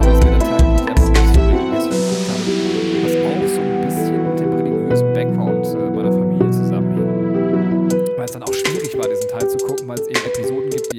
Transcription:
Already playing: A1 A3 B3 C4 E4 A4 E5 A5 B5
0.03 C4 B4 G5, closed hi-hat
0.22 A1 B3 F#5, kick, closed hi-hat
0.40 A3 E4 E5, closed hi-hat
0.59 A1 B3, kick, closed hi-hat
0.78 C4, closed hi-hat
0.87 cross-stick
0.96 A1 E4 A4, kick, cross-stick, closed hi-hat, open hi-hat
1.06 closed hi-hat
1.15 A4 F#5, snare, clap, closed hi-hat
1.34 A1 E4 G4 E5, kick, closed hi-hat
1.53 C4 F#4 F#5
1.72 B3 E4 E5
1.90 E3 F#3 E4 B4 F#5, downlifter
2.09 G3
2.28 B3
2.47 E4 G4
2.65 F#4
2.75 A4
2.83 E4
2.93 G4
3.03 B3 B4
3.22 G3
3.40 E3 G4
3.59 G3
3.78 B3
3.96 E4 A4
4.15 F#4
4.25 B4
4.34 E4
4.44 G4
4.52 B3
4.72 G3 A4
4.90 B2 F#3 B4, swell
5.09 E3
5.28 F#3
5.47 B3 A4
5.66 E4
5.75 B4
5.84 B3
5.94 A4
6.03 F#3 B4
6.22 E3
6.40 B2 F#4
6.59 E3
6.78 F#3
6.97 B3 A4
7.15 E4
7.34 B3 G4
7.53 F#3 F#4
7.71 E3 E4
7.90 B4, closed hi-hat
8.28 closed hi-hat
8.47 G4, closed hi-hat
8.53 closed hi-hat
8.59 closed hi-hat
8.65 snare, clap, closed hi-hat
8.70 closed hi-hat
8.75 A4, closed hi-hat
8.80 closed hi-hat
8.84 closed hi-hat
8.93 G4
9.03 B4, closed hi-hat
9.21 closed hi-hat
9.40 G4, closed hi-hat
9.59 closed hi-hat
9.69 closed hi-hat
9.78 closed hi-hat
9.97 A4, closed hi-hat
10.15 snare, clap, closed hi-hat
10.25 B4
10.34 closed hi-hat
10.43 G4
10.71 A4, closed hi-hat, open hi-hat
10.78 closed hi-hat
10.84 closed hi-hat

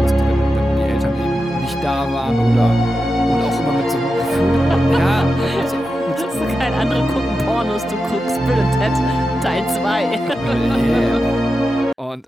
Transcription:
Already playing: C#2 F3 C#4 F4 G#4 C#5
0.00 G#2
1.14 F3 G#5
2.25 A#1 A#2 F3 A#3 C#4 A#4 F#5
2.51 C#4
2.78 F4
3.04 C#4
3.30 A#3
3.57 C#4
3.80 F4 F5
4.07 C#4
4.31 F1 F2 A#3 D#5
4.58 C#4
4.84 F4
5.10 C#4
5.34 A#3
5.59 C#4
5.83 F4 C#5
6.09 C#4
6.33 C2 C3 F3 A3 D#5
6.60 C4
6.84 D#4
7.09 F4
7.33 C4 D#4 A4
7.60 C4
7.83 A3 F5
8.11 C4
8.34 C2 C3 D#4 A5
8.61 F4
8.86 D#4
9.11 C4
9.34 A3 F5
9.60 C4
9.85 D#4
10.10 F4
10.35 A#1 A#2 F3 A#3 C#4 A#4 D#5
10.62 C#4
10.86 F4
11.10 C#4
11.35 A#3
11.59 C#4
11.82 F4 C#5

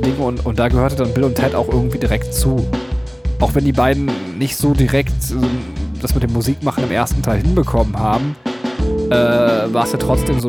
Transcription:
0.02 D2 B4, snare
0.21 closed hi-hat
0.37 D2, closed hi-hat
0.55 closed hi-hat
0.70 E2, kick, closed hi-hat
0.88 C5, closed hi-hat
1.04 E2 B4, closed hi-hat
1.22 closed hi-hat
1.38 A4, snare
1.56 closed hi-hat
1.71 B1, kick, closed hi-hat
1.90 B4, closed hi-hat
2.05 kick, closed hi-hat
2.24 closed hi-hat
2.38 kick, closed hi-hat
2.57 B1, closed hi-hat
2.73 snare
2.91 kick, closed hi-hat
3.06 closed hi-hat
3.25 kick, closed hi-hat
3.40 D2, kick, closed hi-hat
3.59 closed hi-hat
3.74 closed hi-hat
3.92 closed hi-hat
4.08 snare
4.26 closed hi-hat
4.42 closed hi-hat
4.60 C2, closed hi-hat
4.75 kick, closed hi-hat
4.93 closed hi-hat
5.08 kick, closed hi-hat
5.27 closed hi-hat
5.42 D2, snare
5.61 closed hi-hat
5.76 D2, closed hi-hat
5.95 closed hi-hat
6.09 E2, kick, closed hi-hat
6.28 closed hi-hat
6.43 E2, closed hi-hat
6.62 closed hi-hat
6.78 snare
6.96 closed hi-hat
7.11 B1, kick, closed hi-hat
7.29 closed hi-hat
7.44 kick, closed hi-hat
7.63 closed hi-hat
7.77 kick, closed hi-hat
7.97 B1, closed hi-hat
8.12 snare
8.46 snare
8.64 snare
8.78 D2 F3 A3 D4 E4 A4, kick, closed hi-hat
8.98 closed hi-hat
9.12 F3 A3 D4 E4 A4, closed hi-hat
9.31 closed hi-hat
9.47 snare
9.65 closed hi-hat
9.79 F3 E4 A4 B4, closed hi-hat
9.98 C2 F3 A3 D4 E4 A4, closed hi-hat
10.14 F3 E4 A4, kick, closed hi-hat
10.33 closed hi-hat

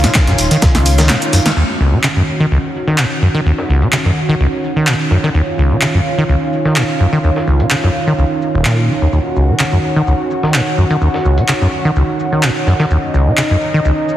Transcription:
Already playing: D#3 C#4 F4
0.04 C#3, snare, closed hi-hat, shekere
0.14 C#3, kick, snare, clap, closed hi-hat, shaker
0.27 A#1 F#2, snare, closed hi-hat
0.38 D#1, open hi-hat, shaker, shekere
0.51 D#3, closed hi-hat, shekere
0.62 C#2, kick, snare, closed hi-hat, shaker
0.75 C#2, snare, open hi-hat
0.86 open hi-hat, shekere, shaker
0.98 D#3, snare, closed hi-hat, shaker, shekere
1.09 A#2, snare, clap, closed hi-hat
1.22 closed hi-hat, shaker
1.33 F#2, snare, open hi-hat, shaker, shekere
1.46 D#3, snare, closed hi-hat, shekere
1.57 D#2 D#3 C#4 F#4
1.80 C#2
1.93 C#3
2.03 C#3, clap
2.16 F#2
2.40 D#3
2.51 C#2, shaker
2.75 shaker
2.87 D#3, snare
2.98 A#2, clap
3.22 F#2
3.35 D#3, closed hi-hat
3.46 D#2, shaker
3.58 snare
3.69 C#2, shaker
3.82 C#3, closed hi-hat
3.92 C#3, clap
4.05 F#2, snare
4.17 shaker
4.29 D#3
4.40 C#2, shaker
4.64 shaker
4.76 D#3
4.87 A#2, clap
5.11 F#2, snare
5.24 D#3, snare
5.35 D#2 F4, shaker
5.58 C#2, shaker
5.71 C#3
5.81 C#3, clap
5.94 F#2
6.06 shaker
6.18 D#3
6.29 C#2, shaker
6.53 shaker
6.65 D#3, snare
6.76 A#2, clap
7.00 F#2, shaker
7.13 D#3, closed hi-hat
7.24 D#2, shaker
7.36 snare
7.47 C#2, shaker
7.60 C#3, closed hi-hat
7.70 C#3, clap
7.84 F#2, snare
7.95 shaker
8.07 D#3
8.18 C#2, shaker
8.42 shaker
8.55 D#1
8.65 A#2, clap
8.78 shaker
8.89 F#3
9.02 D#2, shaker
9.13 D#2 F#4, shaker
9.36 C#2, shaker
9.49 C#3
9.59 C#3, clap
9.73 F#2
9.84 shaker
9.96 D#3
10.07 C#2, shaker
10.31 shaker
10.43 D#3, snare
10.54 A#2, clap
10.78 F#2, shaker
10.90 D#3, closed hi-hat
11.02 D#2, shaker
11.14 snare
11.25 C#2, shaker
11.38 C#3, closed hi-hat
11.48 C#3, clap
11.61 F#2, snare
11.73 shaker
11.85 D#3
11.96 C#2, shaker
12.20 shaker
12.32 D#3
12.43 A#2, clap
12.67 F#2, snare, shaker
12.80 D#3, snare
12.91 D#2 D#4, shaker
13.14 C#2, shaker
13.27 C#3
13.37 C#3, clap
13.51 F#2
13.62 shaker
13.74 D#3
13.85 C#2, shaker
14.09 shaker

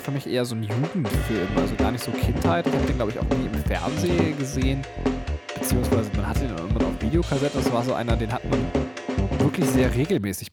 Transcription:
0.05 D2, ride
0.17 kick
0.70 snare
0.83 snare
1.05 snare
1.14 G1, kick, crash, ride
1.35 ride
1.48 F1
1.57 snare, ride
1.79 D2, snare, ride
2.01 ride
2.13 snare
2.23 G2, kick, ride
2.35 D2, snare
2.44 G2, snare, ride
2.66 snare, ride
2.73 snare, ride
2.78 D2, snare, ride
2.83 snare, ride
2.88 G1, kick, ride
3.00 ride
3.10 ride
3.21 F1, kick
3.31 snare, ride
3.53 D2, ride
3.66 kick
3.75 open hi-hat
3.87 snare
3.97 G2, ride
4.09 D2, snare
4.18 G2, snare, ride
4.31 snare
4.40 ride
4.53 D2
4.61 G1, kick, ride
4.83 ride
4.96 F1
5.06 snare, ride
5.27 D2, ride
5.49 ride
5.61 snare
5.70 G2, kick, ride
5.83 D2, snare
5.92 G2, snare, ride
6.14 kick, ride
6.26 D2
6.36 G1, kick, ride
6.49 ride
6.57 ride
6.70 F1, kick
6.80 snare, ride
7.00 D2, ride
7.14 kick
7.22 open hi-hat
7.35 snare
7.44 ride
7.57 D2, snare
7.66 snare, ride
7.79 snare
7.89 ride
8.09 G1, kick, ride
8.30 ride
8.44 F1
8.53 snare, ride
8.75 D2, snare, ride
8.97 ride
9.09 snare
9.18 G2, kick, ride
9.31 D2, snare
9.39 G2, snare, ride
9.61 snare, ride
9.68 snare, ride
9.74 D2, snare, ride
9.79 snare, ride
9.84 G1, kick, ride
9.95 ride
10.05 ride

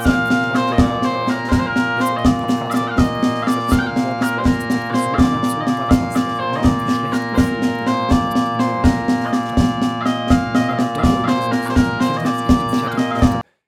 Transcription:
Already playing: A#2 A#3
0.05 F5, concert bass drum, snare
0.30 snare
0.42 snare
0.55 C5, snare
0.66 snare
0.72 D#5
0.78 D5, concert bass drum, snare
1.02 C5, snare
1.27 A#4, snare
1.49 A#4 C5, concert bass drum, snare
1.59 C5
1.66 A#4
1.76 snare
2.00 C5, snare
2.17 D#5
2.25 D5, concert bass drum, snare
2.49 snare
2.71 D5 F5, snare
2.87 F5 G5
2.98 D#5, concert bass drum, snare
3.23 snare
3.35 snare
3.43 F5
3.47 D5, snare
3.59 snare
3.71 F5, concert bass drum, snare
3.79 G5
3.86 F5
3.96 snare
4.21 A#4, snare
4.38 C5
4.45 A#4, concert bass drum, snare
4.70 snare
4.90 C5 D5
4.94 snare
5.14 D5 F5, concert bass drum, snare
5.43 snare
5.61 D#5
5.66 D5, snare
5.90 F5, concert bass drum, snare
6.15 D5, snare
6.28 snare
6.39 C5
6.52 D#5, snare
6.64 D5, concert bass drum, snare
6.88 snare
7.12 A#4, snare
7.34 A#4 C5, concert bass drum, snare
7.62 snare
7.86 C5, snare
8.11 D5, concert bass drum, snare
8.35 snare
8.59 C5, snare
8.84 A#4, concert bass drum, snare
9.08 snare
9.20 snare
9.26 D#5
9.33 D5, snare
9.45 snare
9.57 concert bass drum, snare
9.82 snare
10.01 F5
10.05 D#5, snare
10.30 F5, concert bass drum, snare
10.55 D#5, snare
10.69 D#5 F5
10.78 D5, snare
10.99 D5 F5
11.03 concert bass drum, snare
11.24 C5 F5, snare
11.51 A#4, snare
11.66 D5
11.70 C5
11.75 A#4, concert bass drum, snare
12.00 C5, snare
12.13 snare
12.17 D#5
12.25 D5, snare
12.37 snare
12.49 concert bass drum, snare
12.73 snare
12.87 G5
12.92 F5
12.97 D#5, snare
13.11 F5
13.15 D#5
13.22 D5, concert bass drum, snare

